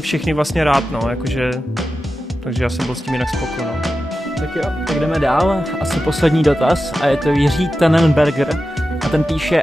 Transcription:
Already playing: G3 D4 E4 B4
0.12 D4, high conga
0.24 D4, kick, closed hi-hat, muted conga
0.49 B1, muted clean electric guitar stroke, kick, closed hi-hat, muted conga, high conga
0.63 B3
0.74 G1 A3, snare, clap, closed hi-hat
0.89 muted clean electric guitar stroke, high conga, low conga
1.00 A1 A3 B3 G4 B4, kick, closed hi-hat, muted conga
1.07 C4
1.15 B3
1.27 A1 D4, kick, closed hi-hat, muted conga, low conga
1.41 muted clean electric guitar stroke
1.52 C4, closed hi-hat, muted conga, high conga
1.66 A2
1.78 D2 B3, snare, clap, closed hi-hat, muted conga, high conga
1.92 muted clean electric guitar stroke, high conga
2.04 kick, open hi-hat, muted conga, low conga
2.18 C4, high conga
2.30 kick, closed hi-hat
2.44 A3
2.56 E2, muted clean electric guitar stroke, kick, closed hi-hat, muted conga, high conga
2.70 B3
2.81 E1, muted clean electric guitar stroke, snare, clap, closed hi-hat
2.96 C4, high conga, low conga
3.08 D1 B3 A5, closed hi-hat, muted conga
3.21 D#1, kick
3.33 E1 G3 D4 E4 F#4 B4 G5, kick, closed hi-hat, crash, muted conga
3.47 muted clean electric guitar stroke
3.59 D4 E5, closed hi-hat, muted conga
3.73 E2
3.84 D2 B3, snare, clap, closed hi-hat, high conga
3.99 muted clean electric guitar stroke, high conga
4.11 E5, open hi-hat, muted conga, low conga
4.25 D4, high conga
4.37 D4 F#5, kick, closed hi-hat, muted conga
4.63 B1, muted clean electric guitar stroke, kick, closed hi-hat, high conga
4.77 B3
4.88 G1 A3 D5, snare, clap, closed hi-hat, muted conga
5.03 muted clean electric guitar stroke, high conga, low conga
5.15 D#1 D5, kick, closed hi-hat, muted conga
5.29 B3
5.40 E1 G3 D4 E4 F#4 B4 E5, kick, closed hi-hat, muted conga
5.55 muted clean electric guitar stroke
5.66 D4 E5, closed hi-hat, muted conga
5.80 E2
5.91 B1 B3 F#5, snare, clap, closed hi-hat, high conga
6.07 muted clean electric guitar stroke, high conga
6.18 kick, open hi-hat, muted conga, low conga
6.32 D4, high conga
6.44 E5, kick, closed hi-hat
6.58 A3
6.70 E1, kick, closed hi-hat, muted conga, high conga
6.84 B3
6.95 D5, muted clean electric guitar stroke, snare, clap, closed hi-hat
7.10 G1 D4, high conga, low conga
7.21 F1 B3 A5, closed hi-hat, muted conga
7.35 F#1, kick
7.47 G1 A3 D4 E4 F#4 G4 B4 G5, kick, closed hi-hat, muted conga
7.61 muted clean electric guitar stroke
7.72 D4 E5, closed hi-hat, muted conga
7.87 G2
7.99 E2 B3, snare, clap, closed hi-hat, muted conga, high conga
8.13 muted clean electric guitar stroke, high conga
8.25 E5, open hi-hat, muted conga, low conga
8.39 D4, high conga
8.50 D4 F#5, kick, closed hi-hat, muted conga
8.77 D2, muted clean electric guitar stroke, kick, closed hi-hat, high conga
8.90 B3
9.02 A1 A3 D5, snare, clap, closed hi-hat, muted conga
9.16 muted clean electric guitar stroke, high conga, low conga
9.29 F#1, kick, closed hi-hat, muted conga
9.42 B3
9.48 D#5

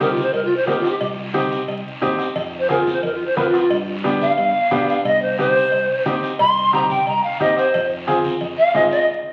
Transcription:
Already playing: C2
0.00 C4 D#4 G4 A#4, bombo rim, high conga, short guiro
0.11 F4
0.16 high conga, short guiro
0.22 C5
0.34 C2 A#4, cowbell, long guiro
0.45 F4
0.57 C5
0.67 D#2 C4 D#4 G4 A#4, bombo low, bombo rim, high conga, low timbale, short guiro
0.79 F4
0.84 bombo rim, short guiro
0.90 G4
1.01 C2, bombo low, cowbell, long guiro
1.33 C4 D#4 G4, bombo rim, high conga, short guiro
1.51 short guiro
1.68 C2, cowbell, long guiro
2.02 D#2 C4 D#4 G4, bombo low, bombo rim, high conga, low conga, low timbale, short guiro
2.19 bombo rim, short guiro
2.36 F2, bombo low, cowbell, long guiro
2.59 C5
2.69 C4 F4 G#4 A#4, bombo rim, high conga, short guiro
2.81 F4
2.87 high conga, short guiro
2.92 C5
3.03 F2 A#4, cowbell, long guiro
3.14 F4
3.26 C5
3.36 F2 C4 F4 A#4 B4, bombo low, bombo rim, high conga, low timbale, short guiro
3.49 F4
3.54 bombo rim, short guiro
3.60 F4
3.70 G2, bombo low, cowbell, long guiro
4.04 B3 D4 G4, bombo rim, high conga, short guiro
4.21 F5, high conga, low conga, short guiro
4.38 G2, cowbell, long guiro
4.71 B2 B3 D4 G4, bombo low, bombo rim, high conga, low conga, low timbale, short guiro
4.89 F5, short guiro
5.05 C2 D#5, bombo low, cowbell, long guiro
5.22 C5
5.38 C4 D#4 G4 C5, bombo rim, high conga, short guiro
5.55 short guiro
5.72 C2, cowbell, long guiro
6.05 D#2 C4 D#4 G4, bombo low, bombo rim, high conga, low timbale, short guiro
6.23 short guiro
6.39 C2 C6, bombo low, cowbell, long guiro
6.73 C4 D#4 G4 A#5, bombo rim, high conga, short guiro
6.90 G5, high conga, low conga, short guiro
7.07 C2 A#5, cowbell, long guiro
7.24 F5
7.40 D#2 C4 D#4 G4 D#5, bombo low, bombo rim, high conga, low conga, short guiro
7.57 C5, bombo rim, short guiro
7.74 F2, bombo low, cowbell, long guiro
8.07 C4 F4 G#4, bombo rim, high conga, short guiro
8.25 high conga, short guiro
8.41 F2, cowbell, long guiro
8.58 F5
8.74 G#2 C4 F4 G#4 D#5, bombo low, bombo rim, high conga, low timbale, short guiro
8.91 D#5, short guiro

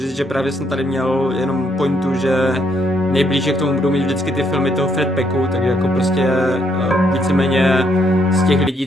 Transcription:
Already playing: F#2 F#3 A3 F#4 A4 F#5
0.53 C#5
6.91 F#3

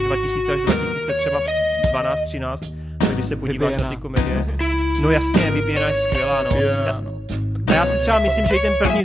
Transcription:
Already playing: G#1 F#4
0.28 closed hi-hat
0.66 D#2 G#2 F#3 B3 D#4, snare, closed hi-hat
0.71 A#4
1.09 C#5
1.45 D#5, closed hi-hat
1.83 D#2, kick, closed hi-hat
2.62 D#2, closed hi-hat
3.00 G#1 G#2 F#3 B3 D#4, snare, closed hi-hat
3.79 kick, closed hi-hat
4.16 C#2 C#3 F3 B3 D#4, kick, closed hi-hat
4.61 E4
4.95 closed hi-hat
5.34 G#1 C#3 F3 B3 D#4, snare, closed hi-hat
5.39 A#4
5.77 C#5
6.12 C#5, kick, closed hi-hat
6.50 G#1, kick, closed hi-hat
7.29 G#1, snare, closed hi-hat
7.68 C#2 C#3 F3 B3 D#4 C#5, snare, closed hi-hat
8.13 E5
8.46 kick, closed hi-hat
8.51 C#5
8.84 F#2 F#3 A#3 E4 G#4, kick, closed hi-hat
8.90 E5

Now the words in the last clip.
2000 až 2000 třeba 12, 13, tak když se podíváš Vybíjená. na ty komedie, no jasně, Vybíjená je skvělá, no. Vybíjená, Já- no. Tak a já si třeba napadlo. myslím, že i ten první